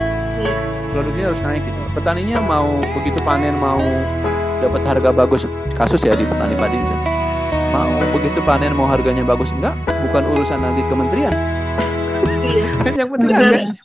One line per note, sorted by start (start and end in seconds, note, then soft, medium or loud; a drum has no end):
0.00 0.88 A1 medium
0.00 2.36 A2 soft
0.00 2.31 C#3 medium
0.00 6.08 E3 medium
0.00 0.35 A3 medium
0.00 2.31 A3 medium
0.00 0.35 E4 soft
0.00 1.83 E4 medium
0.00 6.08 E4 medium
0.00 0.36 C#5 medium
0.45 2.25 A3 medium
0.45 2.25 E4 soft
0.45 2.25 C#5 medium
0.92 1.36 A1 medium
1.40 1.84 F#1 medium
1.87 2.31 F#1 medium
2.35 3.01 E1 medium
2.35 6.08 B2 medium
2.35 3.73 E3 medium
2.35 4.14 G#3 medium
2.35 6.08 G#3 medium
2.35 4.14 E4 medium
2.35 2.49 E4 medium
2.35 4.15 B4 medium
2.83 3.26 G#4 medium
3.06 3.72 E1 medium
3.31 3.78 F#4 medium
3.76 4.66 E1 medium
3.76 5.62 E4 medium
4.24 6.02 G#3 medium
4.24 6.03 E4 medium
4.24 6.03 G#4 medium
4.70 5.60 E1 medium
5.65 6.09 C#2 medium
6.11 6.79 D#2 medium
6.11 7.49 B2 soft
6.11 9.85 B2 medium
6.11 7.90 F#3 medium
6.11 9.85 F#3 medium
6.11 9.85 B3 medium
6.11 6.61 D#4 medium
6.11 9.85 F#4 medium
6.11 7.90 B4 medium
6.11 7.90 D#5 soft
6.59 7.03 F#4 medium
6.82 7.49 D#2 medium
7.06 7.49 E4 medium
7.52 8.43 D#2 medium
7.52 9.37 D#4 medium
8.00 9.79 F#3 medium
8.00 9.79 D#4 medium
8.00 9.79 B4 medium
8.47 8.90 D#2 medium
8.93 9.37 B1 medium
9.40 9.85 D#2 medium
9.87 10.55 E2 medium
9.87 12.96 B2 medium
9.87 11.26 E3 medium
9.87 12.96 E3 medium
9.87 11.68 G#3 medium
9.87 12.96 G#3 medium
9.87 11.68 E4 medium
9.87 12.96 E4 medium
9.87 10.38 E4 medium
9.87 11.68 B4 medium
10.36 11.33 G#4 medium
10.59 11.26 E2 medium
11.30 12.21 E2 medium
11.30 12.96 E4 medium
11.78 12.96 G#3 medium
11.78 12.96 E4 medium
11.78 12.96 B4 medium
11.78 snare soft
12.25 12.96 E2 medium
12.25 high tom medium
12.49 high tom medium
12.73 mid tom medium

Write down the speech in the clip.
Iya. produksinya harus naik gitu loh. Petaninya mau begitu panen mau dapat harga bagus kasus ya di petani padi misalnya. Mau begitu panen mau harganya bagus enggak bukan urusan lagi kementerian. Iya. kan yang penting Benar.